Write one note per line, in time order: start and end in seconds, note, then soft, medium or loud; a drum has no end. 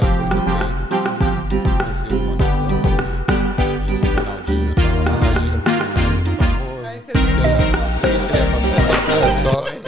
0.01 0.40 F1 loud
0.01 0.43 F3 medium
0.01 0.43 C4 medium
0.01 0.43 G4 loud
0.01 kick loud
0.31 0.52 G3 medium
0.31 0.52 C4 medium
0.31 0.52 F4 medium
0.31 0.52 G4 medium
0.31 cross-stick medium
0.31 closed hi-hat medium
0.46 0.85 F1 loud
0.46 0.65 F3 medium
0.46 0.65 C4 medium
0.46 0.65 G4 medium
0.61 cross-stick medium
0.91 1.09 F3 medium
0.91 1.11 G3 medium
0.91 1.10 C4 medium
0.91 1.11 C4 medium
0.91 1.11 F4 loud
0.91 1.10 G4 medium
0.91 1.12 G4 medium
0.91 closed hi-hat medium
1.06 cross-stick medium
1.20 1.59 G1 medium
1.20 1.39 F3 medium
1.20 1.39 C4 medium
1.20 1.40 G4 loud
1.20 kick medium
1.50 1.70 G3 medium
1.50 1.65 C4 medium
1.50 1.64 F4 loud
1.50 1.64 G4 medium
1.50 closed hi-hat medium
1.65 2.04 F1 medium
1.65 1.84 F3 medium
1.65 1.84 C4 medium
1.65 1.84 G4 medium
1.65 muted nylon-string guitar stroke soft
1.65 kick loud
1.80 cross-stick medium
2.09 2.41 F1 medium
2.09 2.30 G3 medium
2.09 2.30 C4 medium
2.09 2.30 F4 medium
2.09 2.30 G4 loud
2.09 closed hi-hat medium
2.39 2.78 G1 medium
2.39 2.80 D3 medium
2.39 2.80 B3 medium
2.39 2.81 G4 loud
2.39 kick loud
2.69 2.89 G3 medium
2.69 2.90 B3 medium
2.69 2.90 D4 medium
2.69 2.90 G4 medium
2.69 closed hi-hat medium
2.84 3.23 F1 loud
2.84 3.03 D3 medium
2.84 3.03 B3 medium
2.84 3.03 G4 medium
2.84 kick loud
2.99 cross-stick medium
3.28 3.47 D3 medium
3.28 3.49 G3 medium
3.28 3.47 B3 medium
3.28 3.49 B3 loud
3.28 3.49 D4 medium
3.28 3.47 G4 medium
3.28 3.49 G4 loud
3.28 kick medium
3.28 cross-stick loud
3.28 closed hi-hat medium
3.58 3.97 G1 loud
3.58 3.77 D3 medium
3.58 3.77 B3 medium
3.58 3.77 G4 loud
3.58 kick medium
3.88 4.08 G3 medium
3.88 4.02 B3 medium
3.88 4.02 D4 medium
3.88 4.01 G4 loud
3.88 closed hi-hat medium
4.03 4.16 B1 medium
4.03 4.21 D3 medium
4.03 4.22 B3 medium
4.03 4.22 G4 medium
4.03 muted nylon-string guitar stroke soft
4.03 kick loud
4.18 cross-stick medium
4.47 4.73 D2 medium
4.47 4.67 G3 medium
4.47 4.68 B3 medium
4.47 4.68 D4 medium
4.47 4.68 G4 medium
4.47 closed hi-hat medium
4.77 5.16 D#2 loud
4.77 5.18 D#3 medium
4.77 5.18 A#3 medium
4.77 5.18 F4 loud
4.77 kick loud
5.06 5.27 D#3 medium
5.06 5.27 A#3 medium
5.06 5.27 D#4 medium
5.06 5.27 F4 medium
5.06 cross-stick medium
5.06 closed hi-hat medium
5.21 5.60 D#2 medium
5.21 5.40 D#3 medium
5.21 5.40 A#3 medium
5.21 5.41 F4 medium
5.21 kick medium
5.36 cross-stick medium
5.66 5.86 D#3 medium
5.66 5.85 D#3 medium
5.66 5.86 A#3 medium
5.66 5.85 A#3 medium
5.66 5.87 D#4 medium
5.66 5.85 F4 medium
5.66 5.87 F4 medium
5.66 cross-stick loud
5.66 closed hi-hat medium
5.81 cross-stick medium
5.96 6.34 F2 loud
5.96 6.14 D#3 medium
5.96 6.15 A#3 medium
5.96 6.15 F4 loud
5.96 kick medium
6.25 6.46 D#3 medium
6.25 6.40 A#3 medium
6.25 6.39 D#4 loud
6.25 6.39 F4 loud
6.25 closed hi-hat medium
6.40 6.53 D#2 medium
6.40 6.55 D#3 medium
6.40 6.55 A#3 medium
6.40 6.55 F4 medium
6.40 muted nylon-string guitar stroke soft
6.40 kick loud
7.14 7.61 C2 loud
7.14 9.54 C3 medium
7.14 7.55 D#3 loud
7.14 9.50 A#3 medium
7.14 7.56 C4 medium
7.14 9.50 D#4 medium
7.14 9.50 G4 medium
7.14 7.56 A#4 loud
7.14 kick loud
7.14 shaker medium
7.29 shaker medium
7.29 shaker soft
7.44 7.64 G3 medium
7.44 7.65 A#3 medium
7.44 7.65 D#4 medium
7.44 7.65 G4 medium
7.44 7.57 D#5 medium
7.44 closed hi-hat medium
7.44 shaker medium
7.59 7.98 A#1 loud
7.59 7.78 D#3 medium
7.59 7.78 C4 medium
7.59 7.78 A#4 medium
7.59 kick loud
7.59 shaker medium
7.74 cross-stick loud
7.74 shaker medium
7.89 shaker medium
8.03 8.22 D#3 medium
8.03 8.24 G3 medium
8.03 8.24 A#3 medium
8.03 8.23 C4 medium
8.03 8.24 D#4 medium
8.03 8.24 G4 loud
8.03 8.23 A#4 medium
8.03 8.17 C5 medium
8.03 kick medium
8.03 cross-stick loud
8.03 closed hi-hat medium
8.03 shaker medium
8.18 shaker medium
8.33 8.72 C2 medium
8.33 8.52 D#3 medium
8.33 8.52 C4 medium
8.33 8.52 A#4 loud
8.33 8.46 D5 medium
8.33 kick loud
8.33 shaker medium
8.48 shaker medium
8.48 shaker soft
8.63 8.83 G3 medium
8.63 8.77 A#3 loud
8.63 8.77 D#4 loud
8.63 8.77 G4 loud
8.63 closed hi-hat medium
8.63 shaker medium
8.78 8.91 G1 medium
8.78 8.97 D#3 medium
8.78 8.97 C4 medium
8.78 8.97 A#4 medium
8.78 8.91 D#5 medium
8.78 muted nylon-string guitar stroke medium
8.78 kick loud
8.78 shaker medium
8.93 cross-stick loud
8.93 clap medium
8.93 shaker medium
9.07 9.26 D#3 medium
9.07 9.27 C4 medium
9.07 9.27 A#4 medium
9.07 shaker medium
9.22 9.48 G1 medium
9.22 9.43 G3 medium
9.22 9.43 A#3 medium
9.22 9.43 D#4 medium
9.22 9.43 G4 loud
9.22 9.35 G5 medium
9.22 closed hi-hat medium
9.22 shaker soft
9.22 shaker medium
9.37 shaker medium